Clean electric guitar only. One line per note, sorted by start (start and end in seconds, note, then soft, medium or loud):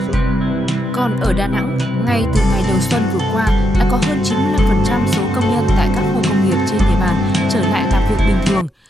0.00 0.12 C3 medium
0.00 1.23 G3 medium
0.00 0.69 C4 medium
0.00 0.40 E4 medium
0.00 0.13 B4 medium
0.13 2.36 C3 medium
0.13 0.96 B4 medium
0.41 1.51 E4 medium
0.69 2.08 C4 medium
0.97 1.79 B4 medium
1.25 2.41 G3 medium
1.53 2.41 E4 soft
1.80 2.36 B4 medium
2.08 2.63 C4 soft
2.36 4.57 G2 medium
2.36 3.19 A4 medium
2.64 4.02 C4 medium
2.91 3.74 F#4 medium
3.20 4.30 A4 medium
3.47 5.69 G3 medium
3.75 5.13 F#4 medium
4.03 4.86 C4 medium
4.31 4.58 A4 medium
4.58 6.78 G2 medium
4.58 5.41 A4 medium
4.86 6.24 C4 medium
5.14 5.96 F#4 medium
5.42 6.52 A4 medium
5.69 7.66 G3 medium
5.97 6.86 F#4 medium
6.25 7.07 C4 medium
6.52 6.80 A4 medium
6.80 8.61 G2 medium
6.80 7.62 A4 medium
7.07 8.46 C4 medium
7.35 8.17 E4 medium
7.63 8.61 A4 medium
7.90 8.61 G3 medium
8.19 8.61 E4 medium
8.47 8.61 C4 medium